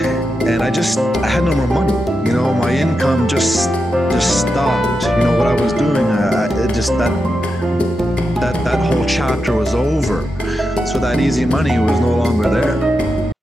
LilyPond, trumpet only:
\new Staff \with { instrumentName = "Trumpet" } { \time 4/4 \key c \major \tempo 4 = 162 r1 | r1 | c''8 a'4 g'4 f'8 a'8 b'8~ | b'8 b'4 d''2 r8 |
r1 | r1 | r1 | r1 |
r1 | }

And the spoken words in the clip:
and I just I had no more money. You know, my income just just stopped. You know what I was doing. I, I just that that that whole chapter was over. So that easy money was no longer there.